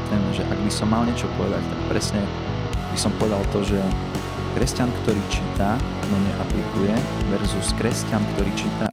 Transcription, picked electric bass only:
0.14 0.30 E1 medium
0.36 0.53 E1 medium
0.60 0.77 E1 medium
0.83 1.00 E1 medium
1.07 1.24 E1 medium
1.31 1.48 E1 medium
1.54 1.71 E1 medium
1.78 1.95 E1 medium
2.02 2.19 E1 medium
2.25 2.42 E1 medium
2.47 2.65 G#1 medium
2.73 2.90 F#1 medium
2.96 3.13 F#1 medium
3.20 3.54 F#1 medium
3.67 3.84 F#1 medium
3.91 4.08 F#1 medium
4.14 4.31 F#1 medium
4.37 4.54 F#1 medium
4.62 4.79 F#1 medium
4.84 5.01 F#1 medium
5.06 5.24 F#1 medium
5.32 5.49 F#1 medium
5.56 5.73 F#1 medium
5.79 5.96 F#1 medium
6.01 6.19 F#1 medium
6.24 6.42 F#1 medium
6.50 6.67 A1 medium
6.72 6.90 A1 medium
6.95 7.30 A1 medium
7.44 7.61 A1 medium
7.68 7.85 A1 medium
7.90 8.07 A1 medium
8.13 8.31 A1 medium
8.38 8.55 A1 medium
8.60 8.78 A1 medium

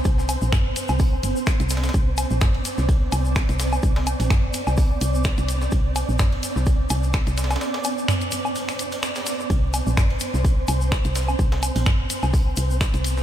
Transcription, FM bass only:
0.05 0.37 C2 medium
0.42 0.72 A#1 medium
0.89 1.19 C2 medium
1.23 1.33 G1 medium
1.60 1.90 C2 loud
1.94 2.26 C2 loud
2.31 2.61 A#1 medium
2.78 3.08 C2 medium
3.12 3.44 C2 loud
3.49 3.79 C2 loud
3.83 4.15 C2 loud
4.20 4.50 A#1 medium
4.67 4.97 C2 medium
5.01 5.33 C2 loud
5.38 5.68 C2 loud
5.72 6.04 C2 loud
6.09 6.39 A#1 medium
6.56 6.86 C2 medium
6.90 7.22 C2 loud
7.27 7.57 C2 loud
9.50 9.82 C2 loud
9.87 10.17 A#1 loud
10.34 10.64 C2 medium
10.68 11.00 C2 loud
11.05 11.35 C2 loud
11.39 11.71 C2 loud
11.76 12.06 A#1 loud
12.23 12.53 C2 medium
12.57 12.89 C2 loud
12.94 13.22 C2 loud

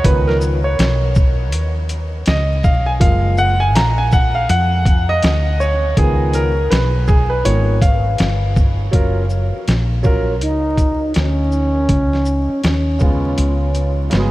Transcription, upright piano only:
0.04 0.56 D#3 medium
0.04 0.57 F3 medium
0.04 0.57 B3 medium
0.04 0.28 B4 loud
0.27 0.36 A#4 medium
0.64 1.71 C#5 medium
2.28 2.66 D#5 loud
2.64 2.84 F5 medium
2.86 2.91 G#5 medium
3.00 3.52 F3 medium
3.00 3.53 G#3 soft
3.00 3.53 A#3 medium
3.00 3.35 F5 loud
3.38 3.61 F#5 loud
3.60 3.75 G#5 loud
3.75 3.96 A#5 loud
3.98 4.13 G#5 loud
4.13 4.35 F#5 loud
4.35 4.50 F5 loud
4.50 5.10 F#5 loud
5.09 5.62 D#5 loud
5.60 5.95 C#5 medium
5.97 6.49 D#3 medium
5.97 6.50 F3 soft
5.97 6.50 B3 medium
5.97 6.36 G#4 medium
6.34 6.72 A#4 medium
6.70 7.05 B4 medium
7.08 7.28 G#4 medium
7.30 7.44 B4 medium
7.45 7.78 D#3 soft
7.45 7.78 F3 soft
7.45 7.79 B3 soft
7.45 7.83 C#5 medium
7.82 8.52 F5 medium
8.91 9.20 F#3 medium
8.91 9.21 C#4 medium
8.91 9.22 F4 medium
8.91 9.22 A#4 medium
10.03 10.32 F#3 medium
10.03 10.32 C#4 medium
10.03 10.33 F4 medium
10.03 10.33 A#4 medium
12.99 14.05 C#3 medium
12.99 14.06 G#3 medium
12.99 14.06 B3 medium
12.99 14.07 F4 medium
14.10 14.30 C#3 medium
14.10 14.30 G#3 medium
14.10 14.30 B3 medium
14.10 14.20 F#4 medium
14.20 14.30 G#4 medium

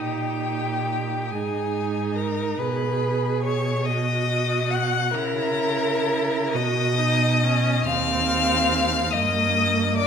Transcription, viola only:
0.00 1.32 D#4 medium
1.32 2.61 D#4 medium
2.59 3.89 G#4 medium
3.88 5.15 F#4 medium
5.15 6.55 E4 medium
6.53 7.00 F#4 medium
6.98 7.44 D#4 medium
7.43 7.87 C#4 medium
7.85 9.12 C4 medium
9.13 10.06 A#3 medium

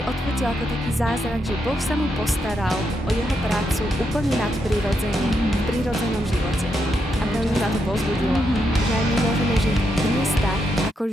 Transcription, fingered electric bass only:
0.05 0.24 F1 medium
0.24 0.44 C2 medium
0.45 0.64 D1 medium
0.65 0.85 D1 medium
0.86 1.05 D1 medium
1.06 1.25 A1 medium
1.27 1.46 D1 medium
1.48 1.67 D1 medium
1.67 1.86 F1 medium
1.87 2.06 C2 medium
2.07 2.26 D1 medium
2.29 2.47 D1 medium
2.49 2.67 D1 medium
2.68 2.87 A1 medium
2.87 3.07 D1 medium
3.10 3.29 D1 medium
3.30 3.67 F1 loud
3.71 3.89 D1 medium
3.90 4.08 D1 medium
4.09 4.28 D1 medium
4.30 4.49 A1 medium
4.50 4.69 D1 medium
4.72 4.90 D1 medium
4.92 5.29 F1 medium
5.33 5.51 D1 medium
5.52 5.71 D1 medium
5.71 5.90 D1 medium
5.91 6.10 A1 medium
6.11 6.31 D1 medium
6.33 6.52 D1 medium
6.54 6.72 F1 loud
6.74 6.92 C2 medium
6.93 7.12 D1 medium
7.13 7.32 D1 medium
7.33 7.52 D1 medium
7.54 7.72 A1 medium
7.73 7.92 D1 medium
7.94 8.13 D1 medium
8.13 8.32 F1 medium
8.34 8.53 C2 medium
8.53 8.73 D1 medium
8.75 9.06 G1 medium
9.14 9.30 G1 medium
9.34 9.50 G1 loud
9.56 9.71 G1 medium
9.76 9.91 G1 medium
9.95 10.11 G1 loud
10.15 10.31 G1 loud
10.37 10.52 G1 medium
10.56 10.71 G1 loud
10.76 10.92 G1 medium

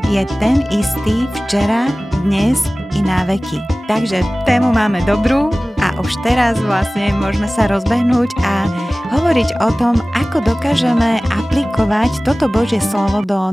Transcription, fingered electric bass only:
0.04 0.25 C2 loud
0.30 0.72 C2 medium
0.83 1.66 C2 medium
2.13 2.34 D2 loud
2.40 2.82 D2 medium
2.92 3.75 D2 medium
4.21 4.43 G1 medium
4.48 4.69 G2 medium
5.01 5.42 G1 medium
5.53 5.63 E1 medium
5.78 6.20 D2 medium
6.29 6.51 C2 medium
6.57 6.78 C3 medium
7.08 7.50 C2 medium
7.61 7.72 A1 medium
7.86 8.28 G2 medium
8.38 8.60 F2 medium
8.65 8.86 F3 medium
9.17 9.59 F2 medium
9.69 9.80 D2 loud
9.95 10.37 F2 medium
10.47 10.68 E2 medium
10.72 10.93 E3 loud
11.25 11.67 E2 medium
11.77 11.88 A1 medium
12.04 12.46 D2 medium
12.56 12.77 G2 loud
12.83 13.04 G3 medium

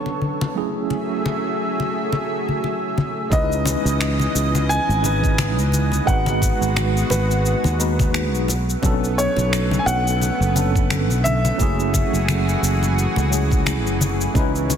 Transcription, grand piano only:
3.33 4.74 D#5 medium
4.69 6.11 G#5 loud
6.07 7.14 F#5 loud
7.10 8.45 B4 medium
9.18 9.83 C#5 medium
9.79 9.86 G#5 medium
9.86 11.20 F#5 loud
11.24 12.58 E5 loud

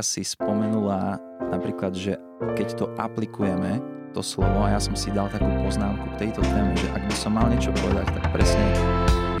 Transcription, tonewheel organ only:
4.41 5.42 F3 soft
4.41 4.48 A3 soft
4.41 5.42 D4 soft
4.41 5.39 G4 medium
4.47 5.39 A#3 soft
5.40 5.47 D#3 soft
5.40 6.41 A#3 soft
5.40 6.40 C4 soft
5.40 6.41 G4 medium
5.47 6.45 E3 medium
6.41 7.42 F3 soft
6.41 7.42 A3 soft
6.41 7.39 C4 soft
6.41 7.42 A4 medium
7.40 8.41 E3 medium
7.40 8.41 A#3 soft
7.40 8.38 C4 soft
7.40 8.41 G4 medium
8.40 9.38 F3 medium
8.40 9.38 C4 medium
8.40 9.38 E4 medium
8.40 9.38 A4 medium

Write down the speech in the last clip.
si spomenula napríklad, že keď to aplikujeme, to slovo, a ja som si dal takú poznámku k tejto téme, že ak by som mal niečo povedať, tak presne by